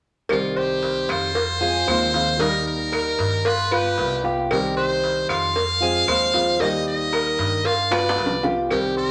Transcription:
0.29 upright bass C2, nylon-string guitar C3 D#3 G3 C4 G4, muted trumpet F4, cowbell, claves
0.56 muted trumpet G4, cuban tres C5
0.83 cowbell
1.09 upright bass F2, cuban tres F4, muted trumpet C5, cowbell, claves
1.34 muted nylon-string guitar stroke, cowbell
1.61 nylon-string guitar F3 G#3 C4 F4, cuban tres G#4
1.87 upright bass D#2, nylon-string guitar F3 G#3 C4 F4, cuban tres C5, cowbell, claves
2.14 nylon-string guitar F3 G#3 C4 F4, cowbell
2.38 nylon-string guitar D#3 G3 A#3 D#4 G4, cuban tres D#4, muted trumpet A#4, cowbell
2.68 muted trumpet A#4
2.92 cuban tres A#4, cowbell, claves
3.19 upright bass G2, cowbell
3.45 cuban tres F4, muted trumpet B4, muted nylon-string guitar stroke, cowbell
3.71 nylon-string guitar B3 F4, muted trumpet G4, cuban tres B4, claves
3.98 upright bass C2, nylon-string guitar G3 B3 F4, cowbell
4.24 nylon-string guitar B3 F4, cuban tres G4
4.50 nylon-string guitar C3 D#3 G3 C4 G4, muted trumpet A#4, cowbell, claves
4.77 cuban tres C5, muted trumpet C5
5.04 cowbell
5.29 upright bass F2, cuban tres F4, muted trumpet F5, cowbell, claves
5.55 muted nylon-string guitar stroke, cowbell
5.80 nylon-string guitar F3 G#3 C4 F4, cuban tres G#4
6.07 upright bass D#2, nylon-string guitar F3 G#3 C4 F4, cuban tres C5, cowbell, claves
6.34 nylon-string guitar F3 G#3 C4 F4, cowbell
6.60 nylon-string guitar D#3 G3 A#3 D#4 G4, cuban tres D#4, muted trumpet D#5, cowbell
6.88 muted trumpet D#5
7.13 cuban tres A#4, cowbell, claves
7.38 upright bass G2, cowbell
7.65 cuban tres F4, muted trumpet F5, muted nylon-string guitar stroke, cowbell
7.91 nylon-string guitar B3 F4, cuban tres B4, muted trumpet D5, high bongo, claves
8.09 high bongo
8.17 upright bass C2, nylon-string guitar G3 B3 F4, cowbell
8.26 low bongo
8.43 nylon-string guitar B3 F4, cuban tres G4, low bongo
8.69 nylon-string guitar C3 D#3 G3 C4 G4, muted trumpet G4, cowbell, claves
8.97 muted trumpet A#4, cuban tres C5

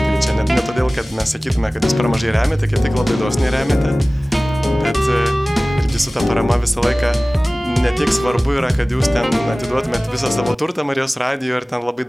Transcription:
Already playing: upright bass C2, grand piano D#3 G3 G#3 C4 G4
0.00 tenor saxophone D#4
0.15 shaker
0.26 closed hi-hat, shaker
0.47 tenor saxophone F4, closed hi-hat, high conga, shaker
0.57 upright bass D2, snare, closed hi-hat, shaker
0.78 kick, shaker
0.89 open hi-hat, low conga, shaker
1.09 muted upright bass stroke, shaker
1.20 upright bass D#2, closed hi-hat, shaker
1.41 shaker
1.50 kick, closed hi-hat, high conga, shaker
1.71 shaker
1.82 upright bass C#2, grand piano D#3 F#3 A#3 C#4 F#4, snare, closed hi-hat, shaker
2.03 shaker
2.13 upright bass D#2, snare, closed hi-hat, low conga, shaker
2.34 kick, shaker
2.44 upright bass G#1, closed hi-hat, shaker
2.65 shaker
2.75 grand piano F#3 G#3 A#3 C4 F#4, kick, closed hi-hat, shaker
2.96 closed hi-hat, high conga, shaker
3.07 upright bass C2, grand piano D4 F4, snare, closed hi-hat, shaker
3.27 grand piano F4 G#4, shaker
3.37 kick, open hi-hat, low conga, shaker
3.59 grand piano F#4 A#4, muted upright bass stroke, shaker
3.69 upright bass C#2, grand piano D#3 G#3 C4 C#4 F4, kick, closed hi-hat, shaker
3.92 shaker
4.00 kick, closed hi-hat, high conga, shaker
4.23 shaker
4.32 upright bass C2, tenor saxophone D#4, snare, closed hi-hat, shaker
4.54 shaker
4.62 grand piano D#3 G#3 C4 C#4 G#4, closed hi-hat, low conga, shaker
4.84 tenor saxophone F4, muted upright bass stroke, shaker
4.95 upright bass C#2, tenor saxophone G4, closed hi-hat, shaker
5.16 shaker
5.26 closed hi-hat, shaker
5.46 tenor saxophone G#4, closed hi-hat, high conga, shaker
5.56 upright bass F#1, snare, closed hi-hat, shaker
5.78 kick, shaker
5.89 open hi-hat, low conga, shaker
6.08 muted upright bass stroke, shaker
6.19 upright bass G1, grand piano F3 G#3 B3 D4 G4, closed hi-hat, shaker
6.40 shaker
6.50 kick, closed hi-hat, shaker
6.72 shaker
6.82 upright bass B1, tenor saxophone D4, snare, closed hi-hat, shaker
7.03 shaker
7.14 snare, closed hi-hat, low conga, shaker
7.35 tenor saxophone D#4, muted upright bass stroke, kick, high conga, shaker
7.44 upright bass D2, tenor saxophone F4, closed hi-hat, high conga, shaker
7.65 shaker
7.76 kick, closed hi-hat, shaker
7.89 tenor saxophone F#4
7.97 tenor saxophone G4, closed hi-hat, high conga, shaker
8.07 upright bass B1, snare, closed hi-hat, shaker
8.28 shaker
8.38 kick, closed hi-hat, low conga, shaker
8.59 muted upright bass stroke, high conga, shaker
8.70 upright bass C2, kick, closed hi-hat, shaker
8.91 shaker
9.00 grand piano D#3 A#3 C4 D4 G4, tenor saxophone D4, kick, closed hi-hat, high conga, low conga, shaker
9.22 tenor saxophone C4, shaker
9.32 upright bass A#1, tenor saxophone A#3, snare, closed hi-hat, shaker
9.52 tenor saxophone G#3, shaker
9.63 closed hi-hat, low conga, shaker
9.83 tenor saxophone A3, muted upright bass stroke, high conga, shaker
9.94 upright bass A1, closed hi-hat, shaker
10.07 tenor saxophone B3
10.15 tenor saxophone A#3, shaker
10.25 grand piano A#2 G3 C#4 E4 A4, closed hi-hat, shaker
10.46 tenor saxophone B3, closed hi-hat, high conga, shaker

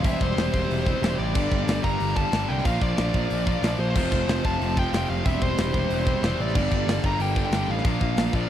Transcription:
0.03 picked electric bass E1, distorted electric guitar C3 G3 C4 E4 G4 C5, lead electric guitar E5, kick, open hi-hat
0.21 picked electric bass E1, lead electric guitar C5, kick
0.36 picked electric bass E1, snare, open hi-hat
0.53 picked electric bass E1, distorted electric guitar C3 G3 C4, kick
0.70 picked electric bass E1, open hi-hat
0.84 distorted electric guitar C3 G3 C4, kick
1.01 picked electric bass E1, distorted electric guitar C3 G3 C4, snare, open hi-hat
1.19 picked electric bass A1, lead electric guitar D5
1.34 picked electric bass G1, distorted electric guitar G2 D3 G3 A#3 D4 G4, kick, crash
1.51 picked electric bass G1, kick
1.67 picked electric bass G1, snare, open hi-hat
1.82 picked electric bass G1, distorted electric guitar G2 D3 G3, lead electric guitar A#5, kick
2.00 picked electric bass G1, open hi-hat
2.15 distorted electric guitar G2 D3 G3, lead electric guitar A5, kick
2.32 picked electric bass G1, distorted electric guitar G2 D3 G3, snare, open hi-hat
2.49 picked electric bass C2, lead electric guitar G5
2.58 snare
2.65 picked electric bass A#1, distorted electric guitar A#2 F3 A#3 D4 F4 A#4, lead electric guitar F5, kick, open hi-hat
2.81 picked electric bass A#1, lead electric guitar D5, kick
2.97 picked electric bass A#1, snare, open hi-hat
3.07 snare
3.13 picked electric bass A#1, distorted electric guitar A#2 F3 A#3, kick
3.30 picked electric bass A#1, open hi-hat
3.46 distorted electric guitar A#2 F3 A#3, kick
3.62 picked electric bass A#1, distorted electric guitar A#2 F3 A#3, snare, open hi-hat
3.79 picked electric bass A#1, lead electric guitar C5
3.94 picked electric bass F1, distorted electric guitar F2 C3 F3 A3 C4 F4, kick, crash
4.12 picked electric bass F1, kick
4.27 picked electric bass F1, snare, open hi-hat
4.37 snare
4.43 picked electric bass F1, distorted electric guitar F2 C3 F3, lead electric guitar A5, kick
4.60 picked electric bass F1, open hi-hat
4.75 distorted electric guitar F2 C3 F3, lead electric guitar G5, kick
4.92 picked electric bass F1, distorted electric guitar F2 C3 F3, snare, open hi-hat
5.09 picked electric bass F1, lead electric guitar F5
5.24 picked electric bass E1, distorted electric guitar C3 G3 C4 E4 G4 C5, lead electric guitar E5, kick, open hi-hat
5.42 picked electric bass E1, lead electric guitar C5, kick
5.58 picked electric bass E1, snare, open hi-hat
5.67 snare
5.73 picked electric bass E1, distorted electric guitar C3 G3 C4, kick
5.90 picked electric bass E1, open hi-hat
6.05 distorted electric guitar C3 G3 C4, kick
6.22 picked electric bass E1, distorted electric guitar C3 G3 C4, snare, open hi-hat
6.39 picked electric bass A1, lead electric guitar D5
6.49 snare
6.54 picked electric bass G1, distorted electric guitar G2 D3 G3 A#3 D4 G4, kick, crash
6.71 picked electric bass G1, kick
6.87 picked electric bass G1, snare, open hi-hat
6.98 snare
7.03 picked electric bass G1, distorted electric guitar G2 D3 G3, lead electric guitar A#5, kick
7.19 picked electric bass G1, lead electric guitar G5, open hi-hat
7.35 distorted electric guitar G2 D3 G3, kick
7.46 lead electric guitar G5
7.51 picked electric bass G1, distorted electric guitar G2 D3 G3, snare, open hi-hat
7.68 picked electric bass A1, lead electric guitar F5
7.78 snare
7.84 picked electric bass A#1, distorted electric guitar A#2 F3 A#3 D4 F4 A#4, kick, open hi-hat
8.01 picked electric bass A#1, kick
8.16 picked electric bass A#1, snare, open hi-hat
8.26 snare
8.32 picked electric bass A#1, distorted electric guitar A#2 F3 A#3, lead electric guitar D5, kick

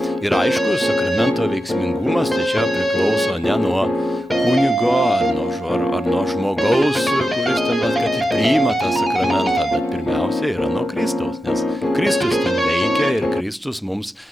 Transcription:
Already playing: grand piano F3 A#3 C4 C#4 G#4
0.31 grand piano F3 A#3 C4 C#4 A#4, lead electric guitar C5
0.57 lead electric guitar C#5
0.80 grand piano F3 A#3 C4 C#4 G#4
1.18 grand piano F3 A#3 C4 C#4 G#4
1.69 grand piano F3 A#3 C4 C#4 A#4
2.05 grand piano F3 A#3 C4 C#4 G#4
2.32 lead electric guitar C5
2.55 grand piano F3 A#3 C4 C#4 G#4, lead electric guitar C#5
2.94 grand piano F3 G#3 A#3 C#4 G#4
3.44 grand piano F3 A#3 C4 C#4 G#4
3.81 grand piano F3 A#3 C4 C#4 G#4
4.31 grand piano F3 A#3 C4 C#4 F4, lead electric guitar D#5
4.58 lead electric guitar F5
4.81 grand piano F3 A#3 C4 C#4 F4
5.20 grand piano F3 A#3 C4 C#4 A#4
5.69 grand piano F3 A#3 C4 C#4 F4
5.80 grand piano C#5
6.05 grand piano F3 A#3 C4 C#4 A#4 G#5
6.56 grand piano F3 A#3 C4 C#4 D#4, lead electric guitar C#5
6.72 lead electric guitar F4
6.82 lead electric guitar G#4
6.95 grand piano F3 A#3 C4 C#4 G#4, lead electric guitar C5
7.07 lead electric guitar C#5
7.21 lead electric guitar C5
7.31 lead electric guitar D#5
7.46 grand piano F3 A#3 C4 C#4 G#4, lead electric guitar F5
7.57 lead electric guitar D#5
7.72 lead electric guitar G#4
7.81 grand piano F3 A#3 C4 C#4 G#4, lead electric guitar C5
7.96 lead electric guitar F5
8.07 lead electric guitar D#5
8.22 lead electric guitar F5
8.31 grand piano F3 A#3 C4 C#4 G#4, lead electric guitar D#5
8.45 lead electric guitar E5
8.56 lead electric guitar F5
8.71 lead electric guitar F#5
8.81 grand piano F3 A#3 C4 C#4, lead electric guitar G#5
8.85 grand piano F4
8.96 lead electric guitar A#5
9.06 lead electric guitar G#5
9.16 lead electric guitar F#5
9.22 grand piano F3 A#3 C4 C#4 G#4, lead electric guitar G#5
9.31 lead electric guitar A#5
9.47 lead electric guitar F#5
9.58 lead electric guitar F5
9.71 grand piano F3 A#3 C4 C#4 F4
10.06 grand piano F3 A#3 C4 C#4 D#4
10.57 grand piano F3 A#3 C4 C#4 A#4
10.96 grand piano F3 A#3 C4 C#4 A#4
11.46 grand piano F3 A#3 C4 C#4 D#4
11.81 grand piano F3 A#3 C4 C#4 G#4
12.07 lead electric guitar C#5
12.21 lead electric guitar F4
12.31 grand piano F3 A#3 C4 C#4 A#4, lead electric guitar G#4
12.46 lead electric guitar C5
12.58 lead electric guitar C#5
12.81 grand piano F3 A#3 C4 C#4 D#4
13.21 grand piano F3 A#3 C4 C#4 G#4

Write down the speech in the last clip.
Ir aišku, sakramento veiksmingumas tai čia priklauso ne nuo kunigo ar nuo, ar, ar nuo žmogaus, kuris ten, vat, kad ir priima tą sakramentą, bet pirmiausia yra nuo Kristaus, nes Kristus ten veikia ir Kristus mums